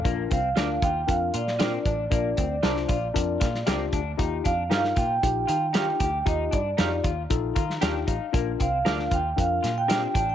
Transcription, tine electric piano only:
\new Staff \with { instrumentName = "Tine electric piano" } { \time 4/4 \key bes \major \tempo 4 = 116 << { <a' f''>16 r2. r8. | r1 | r1 | r2 r8 bes''8 g''8 f''8 |
r1 | } \\ { <d' f' bes'>8 r8 <d' f' bes'>8 r8 <d' f' bes'>8 r8 <d' f' bes'>8 r8 | <d' f' bes'>8 r8 <d' f' c''>8 r8 <d' f' bes'>8 r8 <d' f' g'>8 r8 | <ees' f' g'>8 r8 <ees' f' bes'>8 r8 <ees' f' g'>8 r8 <ees' f' g'>8 r8 | <ees' f' g'>8 r8 <ees' f' g'>8 r8 <ees' f' a'>8 r8 <ees' f' g'>8 r8 |
<d' f' bes'>8 r8 <d' f' bes'>8 r8 <d' f' bes'>8 r8 <d' f' g'>8 r8 | } >> }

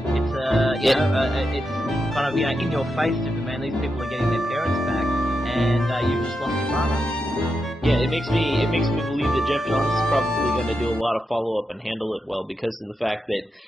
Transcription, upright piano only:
\new Staff \with { instrumentName = "Upright piano" } { \clef bass \time 4/4 \key d \minor \tempo 4 = 131 << { <d, d f a f'>8 r8 <a,, a, d f a f'>8 r8 <g,, g, d g b g'>8 <d, d g b g'>4. | <a,, a, cis e a e'>8 r8 <e,, e, cis e a e'>4. <a,, a, cis e a e'>4. | <d, d f a f'>8 r8 <a,, a, d f a f'>8 r8 <f, c f a ees'>8 <c, c f a ees'>4. | <bes,, bes, c f bes f'>8 r8 <f,, f, c f bes f'>8 r8 <g,, g, d g bes g'>8 <d, d g bes g'>4. |
<e, e gis b gis'>8 r8 <b,, b, e gis b gis'>8 r8 <a,, a, f a d' a'>8 <a,, a, f a d' a'>8 <a,, a, e a cis' g'>8 r8 | <d, d f a d' a'>8 r8 <a,, a, f a d' a'>4. <d, d f a d' a'>4. | } \\ { r2. r8 r32 fis,,32 g,,32 gis,,32 | r2. r8 r32 b,,32 c,32 cis,32 | r1 | r2. r8 r32 cis,32 d,32 ees,32 |
r1 | r1 | } >> }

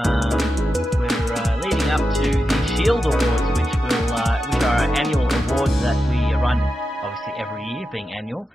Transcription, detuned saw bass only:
\new Staff \with { instrumentName = "Detuned saw bass" } { \clef bass \time 4/4 \key cis \minor \tempo 4 = 171 cis,8. cis,8. gis,,8 e,16 r4. r16 | r8. cis,8. gis,,8 gis,,4. b,,8 | b,,8. b,,8. fis,,8 dis,16 r4. r16 | r8. b,,8. fis,,8 r8. b,,8. dis,16 r16 |
cis,2. r4 | r1 | }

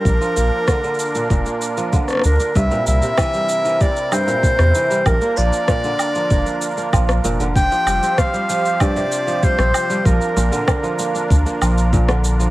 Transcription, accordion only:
\new Staff \with { instrumentName = "Accordion" } { \time 4/4 \key bes \lydian \tempo 4 = 96 <d' f' bes'>1 | <c c' e' bes'>1 | <d' f' bes'>1 | <f g' c''>1 |
<d' bes'>1 | }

